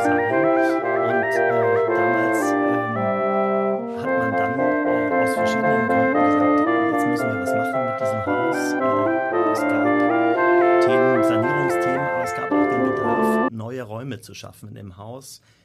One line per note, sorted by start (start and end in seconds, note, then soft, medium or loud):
0.00 0.21 A#2 soft
0.00 0.31 A#4 soft
0.00 0.81 G5 soft
0.05 0.16 D4 medium
0.05 0.20 G5 soft
0.18 0.31 A#5 soft
0.29 0.73 C3 soft
0.29 0.81 E4 medium
0.29 1.86 G4 soft
0.29 0.45 C5 soft
0.43 0.58 E5 soft
0.57 0.71 G5 soft
0.70 0.82 E5 soft
0.82 1.26 A#2 medium
0.82 1.08 G4 medium
0.82 0.98 C5 soft
0.82 1.64 E5 soft
0.97 1.11 E5 soft
1.08 1.20 G4 medium
1.08 1.24 G5 soft
1.23 1.38 A#5 soft
1.34 1.78 A#2 soft
1.34 1.86 A#4 medium
1.34 1.51 G5 soft
1.50 1.64 E5 soft
1.63 1.78 C5 soft
1.76 1.88 E5 soft
1.86 2.42 A2 soft
1.86 2.15 F4 medium
1.86 2.37 A4 soft
1.86 2.44 C5 soft
1.86 2.37 F5 soft
2.13 2.42 E4 medium
2.40 2.79 A#2 soft
2.40 2.76 D4 medium
2.40 2.79 G4 soft
2.40 2.97 D5 soft
2.40 2.94 G5 soft
2.95 3.77 C3 soft
2.95 3.21 G3 soft
2.95 3.76 G4 soft
2.95 3.78 E5 soft
2.95 3.77 G5 soft
3.23 3.74 G3 medium
3.78 4.06 A#3 soft
4.04 4.17 F2 soft
4.04 4.60 C4 soft
4.04 4.31 A4 soft
4.04 4.31 C5 soft
4.04 4.31 F5 soft
4.31 4.44 F2 soft
4.31 4.57 A4 soft
4.31 4.57 C5 soft
4.31 4.58 F5 soft
4.57 4.70 F2 soft
4.57 5.12 D4 medium
4.57 4.84 A#4 soft
4.57 4.83 C5 soft
4.57 4.83 E5 soft
4.84 4.96 F2 soft
4.84 5.10 A#4 soft
4.84 5.10 C5 soft
4.84 5.10 E5 soft
5.10 5.22 F2 soft
5.10 5.36 C4 medium
5.10 5.35 A4 soft
5.10 5.36 C5 soft
5.10 5.36 F5 soft
5.36 5.48 F2 soft
5.36 5.90 A3 medium
5.36 5.62 A4 soft
5.36 5.62 C5 soft
5.36 5.62 F5 soft
5.62 5.74 F2 soft
5.62 5.87 A4 soft
5.62 5.87 C5 soft
5.62 5.88 F5 soft
5.88 6.00 F2 medium
5.88 6.15 C4 medium
5.88 6.13 A4 soft
5.88 6.13 C5 soft
5.88 6.13 F5 soft
6.13 6.26 F2 soft
6.13 6.67 D4 medium
6.13 6.39 A4 medium
6.13 6.39 D#5 soft
6.13 6.39 F5 soft
6.40 6.52 F2 soft
6.40 6.65 A4 soft
6.40 6.66 D#5 soft
6.40 6.65 F5 soft
6.65 6.78 A#2 soft
6.65 6.94 E4 medium
6.65 6.91 A#4 soft
6.65 6.92 D5 soft
6.65 6.92 F5 soft
6.92 7.04 A#2 soft
6.92 7.19 D4 medium
6.92 7.18 A#4 soft
6.92 7.18 D5 soft
6.92 7.18 F5 soft
7.18 7.31 C3 soft
7.18 7.72 C4 soft
7.18 7.45 A4 soft
7.18 7.45 F5 soft
7.45 7.58 C3 soft
7.45 7.72 A4 soft
7.45 7.72 F5 soft
7.72 7.85 C3 soft
7.72 7.99 C5 soft
7.72 7.99 E5 soft
7.72 7.99 G5 soft
7.99 8.12 C3 soft
7.99 8.26 C5 soft
7.99 8.26 E5 soft
7.99 8.26 G5 soft
8.26 8.81 B2 soft
8.26 8.33 D4 medium
8.26 8.55 B4 soft
8.26 8.56 F5 soft
8.26 8.54 B5 soft
8.40 8.54 E4 medium
8.53 8.81 D4 medium
8.53 8.79 D5 soft
8.53 8.79 G5 soft
8.79 9.31 C3 soft
8.79 8.92 C4 medium
8.79 9.08 G4 soft
8.79 9.08 E5 soft
8.79 9.08 C6 soft
8.93 9.05 D4 medium
9.05 9.17 E4 medium
9.05 9.31 C5 soft
9.05 9.31 G5 soft
9.05 9.32 G5 soft
9.31 9.84 A2 soft
9.31 9.44 F4 medium
9.31 9.59 A4 soft
9.31 9.60 D#5 soft
9.31 9.59 A5 soft
9.46 9.51 D#4 medium
9.57 10.11 D4 medium
9.57 9.82 C5 soft
9.57 9.83 F5 soft
9.83 10.36 A#2 medium
9.83 10.10 G4 soft
9.83 10.12 D5 soft
9.83 10.11 F5 soft
10.09 10.34 E4 medium
10.09 10.35 A#4 soft
10.09 10.35 F5 soft
10.09 10.35 G5 soft
10.35 11.42 C3 medium
10.35 10.89 F4 medium
10.35 10.63 F4 medium
10.35 10.63 C5 medium
10.35 10.63 A5 medium
10.61 10.88 A4 soft
10.61 10.87 F5 soft
10.87 11.17 E4 soft
10.87 11.17 G4 medium
10.87 11.17 C5 soft
10.87 11.16 G5 soft
11.14 11.44 E4 medium
11.14 11.41 G4 soft
11.14 11.41 E5 soft
11.14 11.42 E5 soft
11.42 12.22 F2 soft
11.42 11.71 F4 soft
11.42 11.96 F4 medium
11.42 11.71 C5 soft
11.42 11.71 A5 soft
11.69 11.98 A4 soft
11.69 11.99 F5 soft
11.96 12.25 F4 soft
11.96 12.25 C5 soft
11.96 12.26 A5 soft
12.23 12.50 A4 soft
12.23 12.50 F5 soft
12.50 13.49 D2 medium
12.50 12.63 D4 medium
12.50 13.05 G4 medium
12.50 13.49 D5 soft
12.50 12.80 F5 medium
12.77 12.89 C4 medium
13.03 13.16 A#3 medium
13.03 13.49 F4 medium
13.03 13.49 A5 medium
13.17 13.45 A3 medium
13.43 13.49 C4 medium